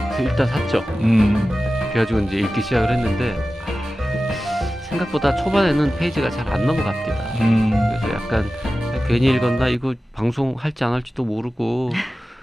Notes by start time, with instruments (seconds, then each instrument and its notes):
Already playing: upright bass D#2, clean electric guitar D#4 G4 C5, accordion F5
0.10 accordion D#5, bombo rim, high conga, short guiro
0.26 upright bass A#1, accordion D5, bombo low, bombo rim, cowbell, high conga, long guiro
0.56 upright bass F2, clean electric guitar D4 F4 A#4, bombo rim, cowbell, high conga, short guiro
0.72 bombo rim, high timbale, short guiro
0.88 upright bass F2, bombo rim, cowbell, high conga, low conga, high timbale, long guiro
1.03 upright bass G#1, low timbale
1.19 upright bass A#1, clean electric guitar D4 F4 A#4, bombo low, bombo rim, cowbell, high conga, low timbale, short guiro
1.34 upright bass C2, accordion D5, bombo rim, low timbale, short guiro
1.50 upright bass C2, accordion D#5, bombo low, cowbell, long guiro
1.66 bombo rim, high conga
1.80 upright bass G2, clean electric guitar D#4 G4 C5, bombo rim, cowbell, high conga, short guiro
1.97 short guiro
2.12 upright bass G2, accordion G5, bombo low, cowbell, low conga, long guiro
2.28 accordion G5
2.42 upright bass F2, clean electric guitar D#4 G4 D5, accordion G5, bombo rim, cowbell, high conga, low timbale, short guiro
2.59 short guiro
2.74 upright bass A#1, accordion F5, bombo low, cowbell, low conga, long guiro
2.90 bombo rim, high conga
3.05 upright bass F2, clean electric guitar D4 F4 A#4, accordion D5, bombo rim, cowbell, high conga, short guiro
3.21 short guiro
3.36 upright bass F2, bombo low, cowbell, low conga, long guiro
3.67 upright bass D2, clean electric guitar D4 F4 A#4, bombo low, bombo rim, cowbell, high conga, short guiro
3.83 accordion D5, short guiro
3.98 upright bass C2, accordion D#5, bombo low, cowbell, long guiro
4.14 high conga
4.29 upright bass G2, clean electric guitar D#4 G4 C5, bombo rim, cowbell, high conga, short guiro
4.45 accordion F5, short guiro
4.61 upright bass G2, accordion G5, bombo low, cowbell, low conga, long guiro
4.91 upright bass D#2, clean electric guitar D#4 G4 C5, accordion G5, bombo rim, cowbell, high conga, low timbale, short guiro
5.08 short guiro
5.23 upright bass A#1, accordion F5, bombo low, cowbell, high timbale, long guiro
5.38 high timbale
5.53 upright bass F2, clean electric guitar D4 F4 A#4, accordion D5, bombo rim, cowbell, high conga, high timbale, short guiro
5.69 high timbale, short guiro
5.85 upright bass F2, bombo low, cowbell, low conga, low timbale, long guiro
6.00 low timbale
6.15 upright bass D2, clean electric guitar D4 F4 A#4, bombo rim, cowbell, high conga, low conga, short guiro
6.32 accordion D5, low timbale, short guiro
6.47 upright bass C2, accordion D#5, bombo low, cowbell, long guiro
6.77 upright bass G2, clean electric guitar D#4 G4 C5, bombo rim, cowbell, high conga, short guiro
6.94 short guiro
7.09 upright bass G2, accordion G5, bombo low, cowbell, low conga, long guiro
7.40 upright bass D#2, clean electric guitar D#4 G4 C5, accordion G5, bombo rim, cowbell, high conga, short guiro
7.56 short guiro
7.72 upright bass A#1, accordion F5, bombo low, cowbell, long guiro
8.02 upright bass F2, clean electric guitar D4 F4 A#4, accordion D5, bombo rim, cowbell, high conga, short guiro
8.19 short guiro
8.33 upright bass F2, bombo low, cowbell, low conga, long guiro
8.64 upright bass A#1, clean electric guitar D4 F4 A#4, bombo low, bombo rim, cowbell, high conga, low timbale, short guiro
8.80 accordion D5, short guiro
8.95 upright bass C2, bombo low, cowbell, long guiro
9.12 high conga
9.26 upright bass G2, clean electric guitar D#4 G4 C5, accordion D#5, bombo rim, cowbell, high conga, short guiro
9.42 short guiro
9.58 upright bass G2, accordion D#5, bombo low, cowbell, low conga, long guiro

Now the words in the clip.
그래서 일단 샀죠. 음, 음. 그래가지고 이제 읽기 시작을 했는데 아, 생각보다 초반에는 페이지가 잘 안 넘어갑니다. 음. 그래서 약간 아, 괜히 읽었나 이거 방송 할지 안 할지도 모르고 뭐